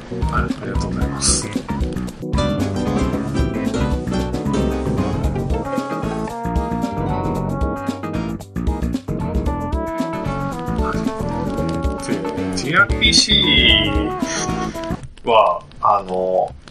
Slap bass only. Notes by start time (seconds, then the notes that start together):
0.22 G#1
0.75 G#1
0.91 B1
1.02 C#2
1.43 G#2
1.70 C#2
1.96 B1
2.34 C#2
2.87 C#2
3.01 B1
3.13 C#2
3.54 G#2
3.80 C#2
4.07 B1
4.45 C#2
4.86 C#2
4.98 B1
5.13 E1
5.24 F#1
5.65 muted slap bass stroke
6.03 A1
6.30 muted slap bass stroke
6.45 A#1
6.71 A#1
6.97 F#1
7.09 F#1
7.24 E1
7.35 F#1
7.77 muted slap bass stroke
8.15 A1
8.41 muted slap bass stroke
8.56 A#1
8.82 A#1
9.08 F#1
9.20 E1
9.35 F#1
9.46 E1
9.88 muted slap bass stroke
10.26 F#1
10.52 muted slap bass stroke
10.67 A1
10.94 A1
11.20 E1
11.32 E1
11.47 F#1
11.58 E2
12.00 muted slap bass stroke
12.37 F#2
12.78 A2
12.90 A2
13.05 E2
13.31 C#2
13.43 D2
13.58 E2
13.69 F#1
14.10 muted slap bass stroke
14.48 A1
14.75 muted slap bass stroke
14.90 A#1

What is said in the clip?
はいありがとうございますはい。で、gRPC は、あの、